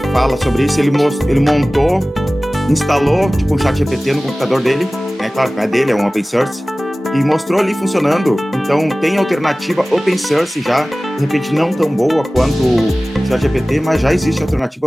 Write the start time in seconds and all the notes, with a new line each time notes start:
0.03 G1 G3 B3 D4 G4 A4 B4 D5, cross-stick, shaker
0.15 G4 B4, kick, shaker
0.30 cross-stick, shaker
0.41 G1 G3 B3 D4 G4 A4, kick, cross-stick, open hi-hat, shaker
0.56 shaker
0.67 G3 B3 D4 G4 A4, shaker
0.83 F#4 A4, shaker
0.94 E4 G4 A4, cross-stick
1.10 G3 B3 D4 A4, shaker
1.21 A1 G4 B4, kick, cross-stick, shaker
1.36 shaker
1.47 A1 G3 B3 D4 A4, clap, shaker
1.63 cross-stick, mid tom, shaker
1.74 G1 D4 A4 B4, kick, high tom, shaker
1.89 shaker
2.01 G4 B4, shaker
2.16 G1 G3 B3 D4 A4 B4 D5, high tom, shaker
2.27 G4 B4, kick, mid tom, shaker
2.43 B4, shaker
2.53 G1 G3 B3 D4 A4, open hi-hat, shaker
2.69 mid tom, shaker
2.80 G3 B3 D4 G4 A4, shaker
2.96 F#4 A4, shaker
3.07 A1 E4 G4, mid tom, shaker
3.22 A1 G3 B3 D4 A4, shaker
3.33 G1 D4 A4, kick, floor tom, shaker
3.48 floor tom, shaker
3.59 G1 G3 B3 D4 E4 G4 A4, floor tom, open hi-hat, shaker
3.75 floor tom, shaker
3.86 G3 C4 E4 A4, downlifter, shaker
4.01 shaker
4.13 G4, shaker
4.28 G3 C4 E4 A4, cross-stick, shaker
4.40 shaker
4.55 shaker
4.66 G3 C4 E4 A4, cross-stick, shaker
4.81 shaker
4.92 G3 C4 E4 A4, shaker
5.08 shaker
5.20 G4, cross-stick
5.34 G3 C4 E4 A4, shaker
5.46 cross-stick, shaker
5.61 shaker
5.72 G3 C4 E4 G4 A4
5.88 cross-stick, shaker
5.99 A4, shaker
6.14 shaker
6.26 shaker
6.40 G3 C4 E4 G4 A4, cross-stick, shaker
6.53 shaker
6.67 A4, shaker
6.78 G3 C4 E4 G4 A4, shaker
6.93 shaker
7.05 G3 C4 E4 A4, shaker
7.20 shaker
7.32 cross-stick
7.46 G3 C4 E4 A4, shaker
7.58 A4, cross-stick, shaker
7.73 shaker
7.84 G3 C4 E4 A4
8.00 cross-stick, shaker
8.11 G3 B3 D4 G4 A4, noise sweep, shaker
8.26 shaker
8.38 A4, shaker
8.53 G3 B3 D4 G4 A4, cross-stick, shaker
8.65 shaker
8.79 shaker
8.90 G3 B3 D4 G4 A4, cross-stick, shaker
9.06 shaker
9.17 G3 B3 D4 G4 A4, shaker
9.33 shaker
9.44 A4, cross-stick
9.59 G3 B3 D4 A4, shaker
9.70 cross-stick, shaker
9.85 shaker
9.97 G3 B3 D4 A4
10.12 cross-stick, shaker
10.23 B4, shaker
10.38 shaker
10.65 G3 B3 D4 A4, cross-stick, shaker
10.77 shaker
10.92 B4, cross-stick, shaker
11.03 G3 B3 D4 A4
11.18 shaker
11.29 G3 B3 D4 G4 A4, shaker
11.45 shaker
11.56 cross-stick, shaker
11.71 G3 B3 D4 A4, shaker
11.83 cross-stick, shaker
11.98 shaker
12.09 G3 B3 D4 A4, shaker
12.25 cross-stick, shaker
12.35 A1 G3 C4 E4 A4, kick, crash, downlifter, shaker
12.51 shaker
12.63 shaker
12.77 G3 C4 E4 A4, cross-stick, shaker
12.89 kick, shaker
13.04 shaker
13.15 C2 G3 C4 E4 A4, cross-stick
13.31 shaker
13.42 A1 G3 C4 E4 A4, kick, shaker
13.58 shaker
13.69 cross-stick, shaker
13.84 G3 C4 E4 A4, shaker
13.95 C2, kick, cross-stick, shaker
14.10 shaker
14.21 A1 G3 C4 E4 A4, shaker
14.37 cross-stick, shaker
14.48 A1, kick, shaker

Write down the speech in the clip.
fala sobre isso. Ele, most, ele montou, instalou tipo um chat GPT no computador dele, né? Claro que não é dele, é um open source, e mostrou ali funcionando. Então tem alternativa open source já, de repente não tão boa quanto o chat GPT, mas já existe alternativa